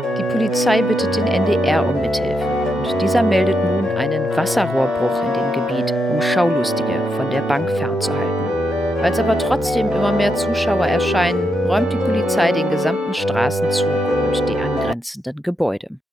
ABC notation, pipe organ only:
X:1
M:4/4
L:1/8
Q:1/4=64
K:Bm
V:1 name="Pipe organ"
z [B,DF]2 [B,DF] z [B,DF]2 [B,DF] | z [EF]2 [EF] z [B,DF]2 [B,DF] | z [B,DG]2 [B,DG] z [B,DG]2 [B,DG] | z [=CDA]2 [CDA] z [B,DG]2 [B,DG] |]
V:2 name="Pipe organ" clef=bass
B,,2 F,,2 D,,2 F,,2 | ^A,,2 ^A,2 B,, z =A,,2 | G,,2 E,,2 D,,2 E,,2 | F,,2 F, z G,,2 D,,2 |]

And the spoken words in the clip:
Die Polizei bittet den NDR um Mithilfe und dieser meldet nun einen Wasserrohrbruch in dem Gebiet, um Schaulustige von der Bank fernzuhalten. Als aber trotzdem immer mehr Zuschauer erscheinen, räumt die Polizei den gesamten Straßenzug und die angrenzenden Gebäude.